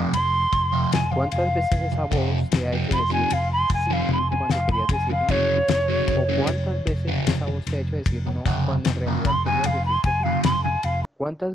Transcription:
Already playing: F2 C3 F3
0.13 F1 C6, muted distorted electric guitar stroke, ride
0.53 F1, kick, ride
0.72 F2 C3 F3
0.92 F1 G#5, snare, ride
1.11 F5, muted distorted electric guitar stroke
1.31 F1 F5, ride
1.72 F1, kick, ride
1.92 muted distorted electric guitar stroke
2.11 F1 F2 C3 F3, kick, ride
2.52 F1, muted distorted electric guitar stroke, snare, ride
2.72 F2 C3 F3
2.91 F1 C6, kick, ride
3.10 F2 C3 F3 G#5
3.30 F1 F5, muted distorted electric guitar stroke, ride
3.53 C6
3.70 F1, kick, ride
3.74 G#5
3.90 F2 C3 F3 F5
4.09 F1, high tom
4.13 C6
4.31 G#5, muted distorted electric guitar stroke
4.49 F1 F5, snare
4.69 C6, kick
4.89 F1 G#5, kick, ride
5.10 F5, muted distorted electric guitar stroke
5.29 F1 F#2 C#3 F#3 C#5, kick, ride
5.68 F1, muted distorted electric guitar stroke, snare, ride
5.88 F#2 C#3 F#3
6.08 F1, kick, ride
6.29 F#2 C#3 F#3
6.47 F1, muted distorted electric guitar stroke, ride
6.87 F1, kick, ride
7.07 F#2 C#3 F#3
7.27 F1, snare, ride
7.47 muted distorted electric guitar stroke
7.66 F1, snare, ride
8.06 F1, kick, ride
8.27 muted distorted electric guitar stroke
8.46 F1 F#2 C#3 F#3, kick, snare, ride
8.85 F1, muted distorted electric guitar stroke, snare, ride
9.06 F#2 C#3 F#3
9.25 F1 C6, kick, ride
9.46 F#2 C#3 F#3 G#5
9.64 F1 F5, muted distorted electric guitar stroke, ride
9.86 C6
10.04 F1 G#5, kick, ride
10.23 F#2 C#3 F#3 F5
10.44 F1 C6, snare, ride
10.64 G#5, muted distorted electric guitar stroke
10.83 F1 F5, ride

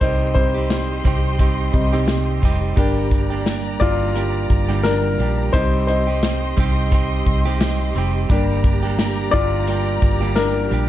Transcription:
Already playing: G4
0.00 C2 G3 C4 D#4 G4 C5 D#5 C6, kick, closed hi-hat
0.34 G3 C4 D#4 C5, kick, closed hi-hat
0.54 C4 D#4 G4
0.70 snare, closed hi-hat, tambourine
1.04 C2 G3 C4 D#4 G4, kick, closed hi-hat
1.38 G3 C4 D#4 G4, kick, closed hi-hat
1.74 C2 G3 C4 D#4, kick, closed hi-hat
1.93 C3 G3 C4 D#4 G4, snare
2.08 snare, closed hi-hat, tambourine
2.42 F1 G3 C4 D#4 G4, kick, open hi-hat
2.76 G1 G3 A#3 D4 G4 D5 A#5, kick, closed hi-hat
3.11 kick, closed hi-hat
3.30 G3 A#3 D4 G4
3.46 snare, closed hi-hat, tambourine
3.80 G1 G3 A#3 D4 F4 G4 D5, kick, closed hi-hat
4.14 G3 A#3 D4 G4, closed hi-hat
4.50 G1, kick, closed hi-hat
4.69 G2 D3 G3 A#3 D4 G4, snare
4.83 D4 A#4, snare, closed hi-hat, tambourine
5.18 A#1 G3 A#3 D4 G4, closed hi-hat
5.52 C2 G3 C4 D#4 G4 C5 D#5 C6, kick, closed hi-hat
5.87 D#4 C5, closed hi-hat
6.07 C4 D#4 G4
6.23 snare, closed hi-hat, tambourine
6.57 C2 G3 C4 D#4 G4, kick, closed hi-hat
6.91 G3 C4 D#4 G4, kick, closed hi-hat
7.26 C2, kick, closed hi-hat
7.45 C3 G3 C4 D#4 G4, snare
7.61 snare, closed hi-hat, tambourine
7.95 F1 G3 C4 D#4 G4, closed hi-hat
8.29 G1 G3 A#3 D4 G4 D5 A#5, kick, closed hi-hat
8.64 kick, closed hi-hat
8.83 G3 A#3 D4 G4
8.99 snare, closed hi-hat, tambourine
9.31 G1 G3 A#3 D4 F4 D5, kick, closed hi-hat
9.35 G4
9.67 G3 A#3 D4 G4, closed hi-hat
10.02 G1, kick, closed hi-hat
10.21 G2 D3 G3 A#3 D4 G4
10.36 D4 A#4, snare, closed hi-hat, tambourine
10.71 A#1 G3 A#3 D4 G4, closed hi-hat

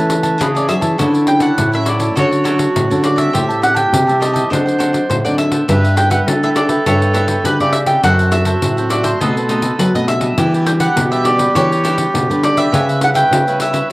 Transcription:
Already playing: E3 A3 C#4 A4 B4 E5 A5
0.00 C#5
0.10 pandeiro
0.23 C#5 E5 A5, pandeiro
0.40 C#3 E3 C#4 G#4 B4, pandeiro
0.55 C#4 G#4 B4 C#5 D5 E5 A5, pandeiro
0.68 F#3 G#4 C#5 E5 A5, pandeiro
0.81 E3 C#5 E5 A5, pandeiro
0.98 D3 F#3 C#4 E4 F#4 A4 C#5 D5, pandeiro
1.14 A4 C#5 D5, pandeiro
1.27 F#3 C#4 E4 G5, muted cavaquinho stroke, pandeiro
1.40 A4 C#5 D5 F#5, pandeiro
1.58 A2, pandeiro
1.72 F#3 C#4 E4 A4 C#5 D5 E5, pandeiro
1.85 F#4 A4 C#5 D5, pandeiro
1.99 A4 C#5 D5, pandeiro
2.16 D3 F#3 C#4 E4 F#4 A4 C#5 D5, pandeiro
2.31 A4 C#5 D5, pandeiro
2.44 F#3 C#4 E4 F#4 A4 C#5 D5, pandeiro
2.58 A4 C#5 D5, pandeiro
2.76 A2, pandeiro
2.90 D3 F#3 C#4 E4 A4 C#5 D5, pandeiro
3.03 D5, muted cavaquinho stroke, pandeiro
3.16 G3 C4 E4 A4 C#5 D5 E5, pandeiro
3.33 A2 G4 C5 E5 A5, pandeiro
3.49 C5 E5 A5, pandeiro
3.62 G3 C4 E4 F#5, muted cavaquinho stroke, pandeiro
3.75 C5 E5 G5 A5, pandeiro
3.93 C3 E3, pandeiro
4.07 G3 C4 E4 C5 E5 A5, pandeiro
4.20 G4 C5 D#5 E5 A5, pandeiro
4.34 C5 E5 A5, pandeiro
4.50 D3 F#3 C4 D4 D#4 C5 D5 F#5, pandeiro
4.66 C5 D5 F#5, pandeiro
4.78 F#3 C4 D4 D#4 C5 D5 F#5, pandeiro
4.93 C5 D5 F#5, pandeiro
5.09 A2 C5, pandeiro
5.25 D3 F#3 C4 D#4 C5 D5 F#5, pandeiro
5.38 E5, muted cavaquinho stroke, pandeiro
5.52 B3 E4 A4 C5 D5 F#5, pandeiro
5.68 G2 G3 D4 G4 B4 E5, pandeiro
5.84 G4 B4 E5, pandeiro
5.96 B3 E4 A4 G5, muted cavaquinho stroke, pandeiro
6.10 G4 B4 E5 F#5, pandeiro
6.27 D3 A4, pandeiro
6.43 B3 E4 G4 A4 B4 E5, pandeiro
6.55 D4 G4 B4 D5 E5, pandeiro
6.69 G4 B4 E5, pandeiro
6.86 G2 G3 B3 D4 E4 G4 A4 B4 C#5 E5, pandeiro
7.01 G4 B4 E5, pandeiro
7.13 B3 D4 E4 G4 A4 B4 E5, pandeiro
7.28 G4 B4 E5, pandeiro
7.44 D3 G4 B4, pandeiro
7.60 C#3 B3 E4 G4 A4 B4 D5 E5, pandeiro
7.73 E5, muted cavaquinho stroke, pandeiro
7.86 C4 E4 G4 A4 B4 E5 G5, pandeiro
8.03 F#2 F#3 F#4 A4 C5 E5 F#5, pandeiro
8.19 A4 C5 E5, pandeiro
8.31 C4 E4 A4 E5, muted cavaquinho stroke, pandeiro
8.45 A4 C5 E5, pandeiro
8.62 A2 F#3, pandeiro
8.77 C4 E4 A4 C5 E5, pandeiro
8.89 F#4 A4 C5 D5 E5, pandeiro
9.03 A4 C5 E5, pandeiro
9.20 B2 A3 C4 D#4 A4 B4 D#5, pandeiro
9.36 A4 B4 D#5, pandeiro
9.49 A3 C4 D#4 A4 B4 D#5, pandeiro
9.62 A4 B4 D#5, pandeiro
9.79 F#3 B4, pandeiro
9.94 B2 A3 C4 D#4 A4 B4 D#5, pandeiro
10.07 E5, muted cavaquinho stroke, pandeiro
10.21 G3 D4 F#4 A4 B4 D#5, pandeiro
10.38 E3 E4 G4 B4 D5, pandeiro
10.54 G4 B4 D5, pandeiro
10.66 G3 D4 F#4 G5, muted cavaquinho stroke, pandeiro
10.80 G4 B4 D5 F#5, pandeiro
10.96 B2, pandeiro
11.11 G3 D4 G4 B4 D5 E5, pandeiro
11.24 E4 G4 B4 D5, pandeiro
11.38 G4 B4 D5, pandeiro
11.55 E3 G3 D4 E4 F#4 G4 B4 C#5 D5, pandeiro
11.71 G4 B4 D5, pandeiro
11.84 G3 D4 E4 G4 B4 D5, pandeiro
11.97 G4 B4 D5, pandeiro
12.14 B2, pandeiro
12.30 D3 G3 D4 G4 B4 D5, pandeiro
12.43 D5, muted cavaquinho stroke, pandeiro
12.56 G4 B4 D5 E5, pandeiro
12.72 C#3 G3 B3 E4 G4 B4 C#5 E5, pandeiro
12.89 B4 C#5 E5, pandeiro
13.01 G3 B3 E4 F#5, muted cavaquinho stroke, pandeiro
13.14 B4 C#5 E5 G5, pandeiro
13.31 C#3, pandeiro
13.47 G3 B3 E4 B4 C#5 E5, pandeiro
13.60 G4 B4 C#5 E5, pandeiro
13.73 B4 C#5 E5, pandeiro

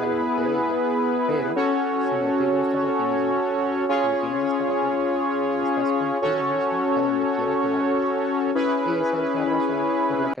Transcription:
Already playing: B3 E4 G#4 B4
1.56 C#4 F#4 A4 C#5
3.89 C#4 F4 G#4 C#5
6.22 C#4 F#4 A4 C#5
8.55 C#4 E4 G#4 B4

